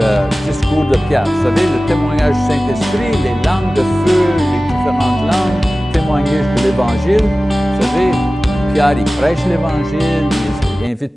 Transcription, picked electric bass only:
0.01 C2
0.63 F#1
0.94 G1
1.41 G1
1.88 A1
2.19 G1
3.13 F#1
3.44 G1
3.91 G1
4.37 F#1
5.00 G1
5.63 B1
5.94 C2
6.41 C2
6.87 D2
7.19 C2
8.13 B1
8.44 C2
8.91 C2
9.37 B1
10.00 C2
10.63 F#1

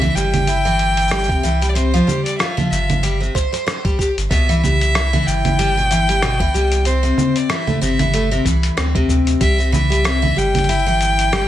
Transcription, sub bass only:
Already playing: C2
0.15 G1
1.43 C2
2.72 G1
4.18 G1
4.31 C2
5.27 G1
6.55 C2
7.82 G1
8.45 C2
8.78 D2
9.41 C2
10.37 G1

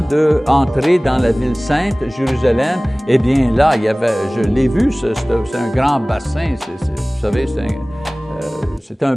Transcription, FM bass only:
0.31 D2
0.47 D2
1.04 A#1
1.19 G#1
2.27 D2
2.85 C2
3.20 G#1
3.36 G#1
4.44 G1
5.17 B1
5.74 B1
6.09 D2
6.25 D2
6.82 D2
6.98 B1
7.33 C2
8.06 A#1
8.63 G1

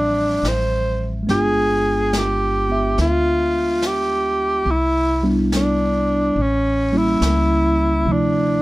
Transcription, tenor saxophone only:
Already playing: D4
0.48 C5
1.31 G#4
2.18 G4
3.01 F4
3.87 G4
4.71 E4
5.56 D4
6.42 C#4
6.98 E4
8.13 D4

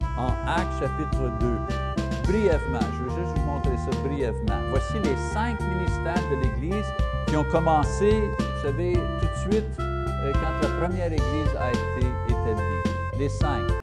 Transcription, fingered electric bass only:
0.01 C2
0.43 C2
0.57 C2
0.85 C2
1.13 C2
1.41 C2
1.69 C2
1.97 C2
2.25 D#2
2.67 D#2
2.80 D#2
3.09 D#2
3.36 D#2
3.64 D#2
3.92 D#2
4.20 C2
4.48 D2
4.90 D2
5.04 D2
5.32 D2
5.60 D2
5.88 D2
6.16 D2
6.44 C2
7.13 C2
7.27 C2
7.55 C2
7.83 C2
8.11 C2
8.39 C2
8.66 A#1
8.95 C2
9.36 C2
9.50 C2
9.78 C2
10.06 C2
10.35 C2
10.62 C2
10.90 G1
11.18 F1
11.60 F1
11.73 F1
12.01 F1
12.30 F1
12.57 F1
12.85 F1
13.13 G1
13.41 F1

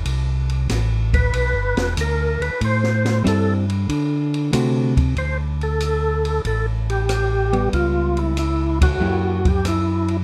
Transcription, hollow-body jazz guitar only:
3.24 G3 C4 E4
4.53 D3 A3 C4 F#4
7.53 G3 B3
9.00 F#3 A#3 E4 G4

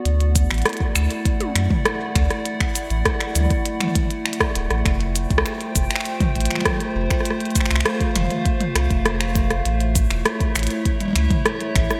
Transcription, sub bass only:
0.05 D2
0.50 A1
0.95 D2
1.55 F#2
2.15 D2
2.90 A1
3.36 D2
4.56 D1
4.70 A1
4.86 F1
5.31 C2
5.75 F1
6.36 A1
6.96 F1
7.71 C2
8.16 F1
8.76 C2
8.90 F1
9.66 A1
10.11 E1
10.56 A1
11.15 C#2
11.76 A1

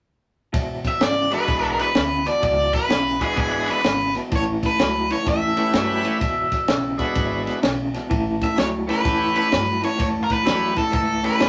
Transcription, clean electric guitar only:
0.53 E2 B2
1.01 E2 C#3
1.31 E2 B2
1.48 E2 B2
1.95 E2 C#3
2.25 E2 B2
2.42 E2 B2
2.89 E2 C#3
3.20 E2 B2
3.36 E2 B2
3.84 E2 C#3
4.15 E2 B2
4.31 A2 E3
4.80 A2 F#3
5.10 A2 E3
5.26 A2 E3
5.74 A2 F#3
6.04 A2 E3
6.20 E2 B2
6.68 E2 C#3
6.99 E2 B2
7.15 E2 B2
7.62 E2 C#3
7.94 E2 B2
8.10 A2 E3
8.56 A2 F#3
8.87 A2 E3
9.04 A2 E3
9.51 A2 F#3
9.81 A2 E3
9.97 A2 E3
10.45 A2 F#3
10.75 A2 E3
10.91 A2 E3
11.39 A2 F#3

